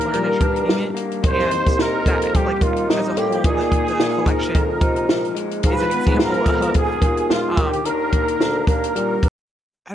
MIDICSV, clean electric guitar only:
0, 0, Header, 1, 2, 480
1, 0, Start_track
1, 0, Key_signature, -3, "major"
1, 0, Tempo, 551471
1, 1075, Time_signature, 4, 2, 24, 8
1, 8080, End_track
2, 0, Start_track
2, 0, Title_t, "Clean electric guitar"
2, 0, Program_c, 0, 27
2, 0, Note_on_c, 0, 51, 70
2, 0, Note_on_c, 0, 58, 47
2, 0, Note_on_c, 0, 62, 52
2, 116, Note_on_c, 0, 55, 56
2, 341, Note_off_c, 0, 62, 0
2, 351, Note_on_c, 0, 62, 51
2, 581, Note_off_c, 0, 55, 0
2, 585, Note_on_c, 0, 55, 51
2, 820, Note_off_c, 0, 58, 0
2, 823, Note_on_c, 0, 58, 49
2, 1064, Note_off_c, 0, 51, 0
2, 1068, Note_on_c, 0, 48, 69
2, 1069, Note_off_c, 0, 62, 0
2, 1072, Note_on_c, 0, 63, 62
2, 1308, Note_off_c, 0, 58, 0
2, 1312, Note_on_c, 0, 58, 46
2, 1541, Note_off_c, 0, 63, 0
2, 1544, Note_on_c, 0, 63, 56
2, 1788, Note_off_c, 0, 58, 0
2, 1792, Note_on_c, 0, 58, 47
2, 2033, Note_off_c, 0, 55, 0
2, 2036, Note_on_c, 0, 55, 67
2, 2280, Note_off_c, 0, 63, 0
2, 2283, Note_on_c, 0, 63, 59
2, 2499, Note_off_c, 0, 55, 0
2, 2509, Note_on_c, 0, 55, 56
2, 2756, Note_off_c, 0, 58, 0
2, 2760, Note_on_c, 0, 58, 56
2, 2993, Note_off_c, 0, 48, 0
2, 3001, Note_on_c, 0, 46, 75
2, 3007, Note_off_c, 0, 63, 0
2, 3010, Note_on_c, 0, 63, 65
2, 3046, Note_off_c, 0, 55, 0
2, 3229, Note_off_c, 0, 58, 0
2, 3233, Note_on_c, 0, 56, 56
2, 3469, Note_off_c, 0, 63, 0
2, 3472, Note_on_c, 0, 63, 55
2, 3714, Note_off_c, 0, 56, 0
2, 3717, Note_on_c, 0, 56, 48
2, 3959, Note_on_c, 0, 53, 57
2, 4183, Note_off_c, 0, 63, 0
2, 4187, Note_on_c, 0, 63, 63
2, 4436, Note_off_c, 0, 53, 0
2, 4440, Note_on_c, 0, 53, 51
2, 4650, Note_off_c, 0, 56, 0
2, 4654, Note_on_c, 0, 56, 53
2, 4897, Note_on_c, 0, 44, 67
2, 4904, Note_off_c, 0, 63, 0
2, 4907, Note_on_c, 0, 65, 61
2, 4919, Note_off_c, 0, 46, 0
2, 4958, Note_off_c, 0, 56, 0
2, 4971, Note_off_c, 0, 53, 0
2, 5157, Note_on_c, 0, 59, 51
2, 5370, Note_off_c, 0, 65, 0
2, 5381, Note_on_c, 0, 65, 62
2, 5618, Note_off_c, 0, 59, 0
2, 5628, Note_on_c, 0, 59, 43
2, 5880, Note_on_c, 0, 51, 58
2, 6109, Note_off_c, 0, 65, 0
2, 6130, Note_on_c, 0, 65, 57
2, 6358, Note_on_c, 0, 56, 57
2, 6583, Note_off_c, 0, 51, 0
2, 6587, Note_on_c, 0, 51, 66
2, 6640, Note_off_c, 0, 44, 0
2, 6645, Note_off_c, 0, 59, 0
2, 6650, Note_off_c, 0, 56, 0
2, 6656, Note_off_c, 0, 65, 0
2, 6823, Note_off_c, 0, 51, 0
2, 6826, Note_on_c, 0, 51, 67
2, 6840, Note_on_c, 0, 62, 65
2, 7076, Note_on_c, 0, 58, 52
2, 7307, Note_off_c, 0, 62, 0
2, 7317, Note_on_c, 0, 62, 63
2, 7557, Note_off_c, 0, 58, 0
2, 7560, Note_on_c, 0, 58, 53
2, 7791, Note_on_c, 0, 55, 68
2, 8023, Note_off_c, 0, 62, 0
2, 8034, Note_on_c, 0, 62, 58
2, 8080, Note_off_c, 0, 51, 0
2, 8080, Note_off_c, 0, 55, 0
2, 8080, Note_off_c, 0, 58, 0
2, 8080, Note_off_c, 0, 62, 0
2, 8080, End_track
0, 0, End_of_file